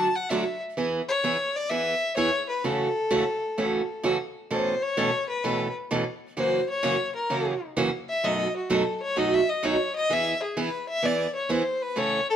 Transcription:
Already playing: A5
0.15 F#5
0.29 D3 F#3 A3 D4 F#4 E5
0.77 E3 B3 E4 G#4
1.09 C#5
1.24 E3 B3 E4 G#4
1.56 D5
1.70 E3 B3 E4 G#4 E5
2.17 E3 B3 E4 G#4 C#5
2.49 B4
2.64 A2 C#3 E3 A3 C#4 F#4 A4
3.10 A2 C#3 E3 A3 C#4 F#4
3.58 A2 C#3 E3 A3 C#4 F#4
4.03 A2 C#3 E3 A3 C#4 F#4
4.50 A2 B2 E3 A3 C#4 A4 C5
4.82 C#5
4.97 A2 B2 E3 A3 C#4 A4
5.29 B4
5.44 A2 B2 E3 A3 C#4 A4
5.91 A2 B2 E3 A3 C#4 A4
6.37 F#2 C#3 E3 A#3 C#4 F#4 C5
6.69 C#5
6.83 F#2 C#3 E3 A#3 C#4 F#4
7.16 A#4
7.30 F#2 C#3 E3 A#3 C#4 F#4
7.76 F#2 C#3 E3 A#3 C#4 F#4
8.09 E5
8.24 F#2 B2 F#3 A3 D#4 F#4 D#5
8.57 F#4
8.70 F#2 B2 F#3 A3 D#4 F#4 A4
9.03 C#5
9.16 F#2 B2 F#3 A3 D#4 F#4 D#5
9.34 E5
9.49 D#5
9.63 F#2 B2 F#3 A3 D#4 F#4 C#5
9.96 D#5
10.10 E3 B3 E4 G#4 E5
10.43 G#4
10.57 E3 B3 E4 G#4 B4
10.89 E5
11.03 E3 B3 E4 G#4 D5
11.35 C#5
11.49 E3 B3 E4 G#4 C5
11.82 B4
11.96 A2 C#3 E3 A3 C#4 A4 C#5
12.30 A4

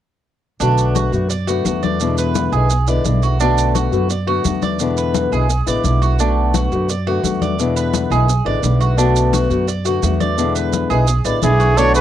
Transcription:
0.60 B1 B2 D3 A3 B3 D4 F#4, high conga, maracas
0.78 high conga, maracas
0.95 F#4, high conga, maracas
1.12 F#2 D3 A3 B3 F#4, high conga, maracas
1.30 D5, muted steel-string acoustic guitar stroke, high conga, maracas
1.47 D3 A3 B3 F#4, high conga, maracas
1.65 E2 D3 A3 B3 F#4, high conga, maracas
1.83 D5, high conga, maracas
2.00 B2 D3 G#3 B3 E4, high conga, maracas
2.18 B4, high conga, maracas
2.35 high conga, maracas
2.52 B1 D3 G#3 B3 E4 G#4, high conga, maracas
2.70 muted steel-string acoustic guitar stroke, high conga, maracas
2.87 D3 G#3 B3 E4 D5, high conga, maracas
3.04 B1 D3 G#3 B3 E4, high conga, maracas
3.23 F#4, maracas
3.40 B2 D3 A3 B3 D4 F#4, high conga, maracas
3.58 high conga, maracas
3.75 F#4, high conga, maracas
3.92 F#2 D3 A3 B3 F#4, high conga, maracas
4.10 D5, muted steel-string acoustic guitar stroke, high conga, maracas
4.27 D3 A3 B3 F#4, high conga
4.44 E2 D3 A3 B3 F#4, high conga, maracas
4.62 D5, high conga, maracas
4.80 B2 D3 G#3 B3 E4, high conga, maracas
4.97 B4, high conga, maracas
5.14 high conga, maracas
5.32 B1 D3 G#3 B3 E4 G#4, high conga, maracas
5.49 muted steel-string acoustic guitar stroke, high conga, maracas
5.66 A1 D3 G#3 B3 E4 D5, high conga, maracas
5.84 B1 D3 G#3 B3 E4, high conga, maracas
6.02 F#4, high conga, maracas
6.19 B2 D3 A3 B3 D4 F#4, high conga, maracas
6.37 high conga
6.54 F#4, high conga, maracas
6.72 F#2 D3 A3 B3 F#4, high conga, maracas
6.89 D5, muted steel-string acoustic guitar stroke, high conga, maracas
7.07 D3 A3 B3 F#4, high conga
7.23 E2 D3 A3 B3 F#4, high conga, maracas
7.42 D5, high conga, maracas
7.58 B2 D3 G#3 B3 E4, high conga, maracas
7.76 B4, high conga, maracas
7.94 high conga, maracas
8.10 B1 D3 G#3 B3 E4 G#4, high conga, maracas
8.28 muted steel-string acoustic guitar stroke, high conga, maracas
8.45 A1 D3 G#3 B3 E4 D5, high conga
8.62 B1 D3 G#3 B3 E4, high conga, maracas
8.80 F#4, high conga, maracas
8.97 B2 D3 A3 B3 D4 F#4, high conga, maracas
9.16 high conga, maracas
9.33 F#4, high conga, maracas
9.50 F#2 D3 A3 B3 F#4, high conga, maracas
9.68 D5, muted steel-string acoustic guitar stroke, high conga, maracas
9.85 D3 A3 B3 F#4, high conga, maracas
10.02 E2 D3 A3 B3 F#4, high conga, maracas
10.20 D5, high conga, maracas
10.37 B2 D3 G#3 B3 E4, maracas
10.55 B4, high conga, maracas
10.73 high conga, maracas
10.90 B1 D3 G#3 B3 E4 G#4, high conga, maracas
11.07 muted steel-string acoustic guitar stroke, high conga, maracas
11.25 A1 D3 G#3 B3 E4 D5, high conga, maracas
11.41 B1 D3 G#3 B3 E4 G#4, high conga, maracas
11.60 F#4, high conga, maracas
11.77 B2 D3 A3 B3 D4 F#4 A4 C#5, high conga, maracas
11.95 F#4 G#4 B4, high conga, maracas

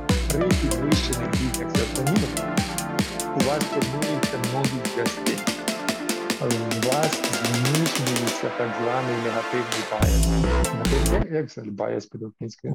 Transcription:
Already playing: D4 A4
0.09 B2 E3 G3 E4 B4, kick, snare
0.20 E4
0.30 E4, closed hi-hat
0.41 D5
0.46 B4
0.51 E4, kick, snare
0.62 E4
0.68 C5 G5, closed hi-hat
0.83 E4
0.92 C5, kick, snare
1.03 E4
1.13 closed hi-hat
1.33 kick, snare
1.54 closed hi-hat
1.75 F2 D3 F3 A3 F4 D5, kick, snare
1.86 D4
1.95 D4, closed hi-hat
2.06 F5 A5, closed hi-hat
2.16 D4 D5, kick, snare
2.27 D4
2.37 E5, closed hi-hat
2.48 D4
2.57 G5, kick, snare
2.69 D4
2.78 closed hi-hat
2.99 kick, snare
3.20 closed hi-hat
3.40 C3 G3 E4 G4 C5, kick, snare, riser
3.52 E4
3.56 C5
3.61 E4, snare, closed hi-hat
3.72 E5
3.82 E4, kick, snare
3.93 E4
4.02 D5, snare, closed hi-hat
4.14 E4
4.23 D5, kick, snare
4.34 E4
4.44 snare, closed hi-hat
4.64 kick, snare
4.85 snare, closed hi-hat
5.06 D3 F3 F4 D5, kick, snare
5.17 D4
5.27 D4, snare, closed hi-hat
5.38 F5, closed hi-hat
5.47 D4 D5, kick, snare
5.58 D4
5.68 E5, snare, closed hi-hat
5.79 D4
5.89 E5, kick, snare
6.00 D4
6.09 snare, closed hi-hat
6.30 kick, snare
6.51 snare, closed hi-hat
6.71 B2 E3 G3 E4 E5, kick, snare
6.83 E4, snare
6.92 E4 G5, snare, closed hi-hat
7.03 B4 G5, snare
7.13 E4, kick, snare
7.24 E4, snare
7.33 F5, snare, closed hi-hat
7.45 E4, snare
7.54 F5, kick, snare
7.65 E4, snare
7.75 snare, closed hi-hat
7.86 snare
7.95 kick, snare
8.07 snare
8.16 snare, closed hi-hat
8.27 snare
8.37 F2 D3 F3 A3 F4
9.20 swell
9.72 snare
9.82 mid tom
9.93 mid tom
10.02 A1 E3 A3 C4 E4, kick, crash
10.23 closed hi-hat
10.39 C5
10.44 B1
10.64 C4 A4 E5, closed hi-hat
10.85 A1, snare
11.06 closed hi-hat
11.17 E1

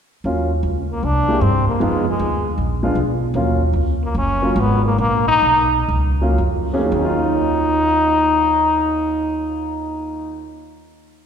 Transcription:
0.24 D#2 F#3 A#3 C#4 F4
0.63 C#2
0.92 A#3
1.03 C2 D4
1.29 G#3 A#3 E4 G4
1.41 G2 C4
1.66 A#3, muted upright bass stroke
1.80 F2 G#3 B3 D#4 F4
2.09 G#3
2.19 D#2
2.58 A#1
2.83 G#3 B3 D4 F4
2.95 B1
3.34 D#2 F#3 A#3 C#4 F4
3.73 C#2
4.04 A#3
4.14 F#1 C#4
4.42 F#3 A#3 C#4 F4
4.56 G#1
4.60 B3
4.86 A#3
4.98 A#1 A#3
5.28 D#4
5.42 B1
5.88 C#2
6.21 F#3 A#3 C#4 F4
6.38 F2
6.73 D#2 F#3 A#3 C#4 G#4
6.80 D#2
6.86 D#3
6.92 D#2 F#3 D#4
6.98 C#4
7.05 F4

